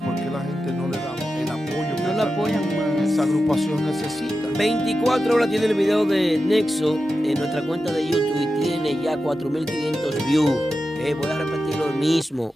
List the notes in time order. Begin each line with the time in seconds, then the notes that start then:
Already playing: F2 F3 G#3 C4 F4
0.17 F3
0.68 C4
0.93 D#2 F4
1.17 D#3 D#4
1.47 G4
1.67 D#3
1.71 F4
1.97 F4
2.21 D4
2.45 D#2 D#3 G3 D#4
2.53 D4
2.63 D#4
2.70 D#3
2.97 G3
3.22 D#3
3.49 G3
3.53 D#4
3.76 A#3 G4
3.99 D#2 D#3 A#3 C4
4.04 G4
4.29 G#4
4.55 F4
4.79 C4
5.06 G4
5.31 G4
5.57 D#2 D#4
5.84 A#3
6.09 C4
6.35 C4
6.60 C4
6.86 D#4
7.09 D#2
7.36 F4
7.88 G4
8.12 G#4
8.36 C4
8.61 D#2 F4
8.88 C4
9.67 A#4
9.94 C5
10.12 G#4
10.16 D#2 A#4
10.46 C5
10.71 A#4
10.96 A#3
11.23 G4
11.47 D#4
11.71 D#2 G4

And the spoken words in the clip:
¿Por qué la gente no le da el apoyo No que, lo esa, apoyan más. que esa agrupación necesita? 24 horas tiene el video de Nexo en nuestra cuenta de YouTube y tiene ya 4.500 views. Eh, voy a repetir lo mismo.